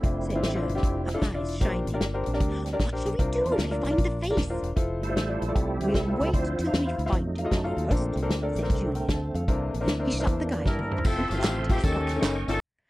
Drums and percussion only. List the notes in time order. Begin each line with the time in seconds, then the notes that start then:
0.04 kick, closed hi-hat
0.30 closed hi-hat
0.43 snare, closed hi-hat
0.69 closed hi-hat
0.77 snare
0.83 kick, closed hi-hat
1.09 snare, closed hi-hat
1.22 kick, snare, closed hi-hat
1.48 closed hi-hat
1.61 kick, closed hi-hat
1.87 closed hi-hat
2.01 snare, closed hi-hat
2.26 closed hi-hat
2.33 snare
2.40 kick, closed hi-hat
2.66 snare, closed hi-hat
2.79 kick, snare, closed hi-hat
3.06 closed hi-hat
3.19 kick, closed hi-hat
3.45 closed hi-hat
3.59 snare, closed hi-hat
3.84 closed hi-hat
3.98 kick, closed hi-hat
4.23 closed hi-hat
4.37 kick, snare, closed hi-hat
4.63 closed hi-hat
4.77 kick, closed hi-hat
5.03 closed hi-hat
5.17 snare, closed hi-hat
5.42 closed hi-hat
5.56 kick, closed hi-hat
5.80 closed hi-hat
5.94 kick, snare, closed hi-hat
6.21 closed hi-hat
6.34 kick, closed hi-hat
6.60 closed hi-hat
6.74 snare, closed hi-hat
6.99 closed hi-hat
7.06 snare
7.13 kick, closed hi-hat
7.38 closed hi-hat
7.51 kick, snare, closed hi-hat
7.78 closed hi-hat
7.91 kick, closed hi-hat
8.17 closed hi-hat
8.30 snare, closed hi-hat
8.56 closed hi-hat
8.64 snare
8.70 kick, closed hi-hat
8.95 closed hi-hat
9.09 kick, snare, closed hi-hat
9.35 closed hi-hat
9.48 kick, closed hi-hat
9.74 closed hi-hat
9.88 snare, closed hi-hat
10.13 closed hi-hat
10.21 snare
10.27 kick, closed hi-hat
10.52 closed hi-hat
10.66 kick, snare
10.79 high tom
10.91 mid tom
10.98 floor tom
11.05 kick, crash, tambourine
11.31 closed hi-hat, tambourine
11.44 snare, clap, closed hi-hat, tambourine
11.69 kick, closed hi-hat, tambourine
11.77 snare
11.83 kick, closed hi-hat, tambourine
12.08 snare, closed hi-hat, tambourine
12.22 snare, clap, closed hi-hat, tambourine
12.48 closed hi-hat, tambourine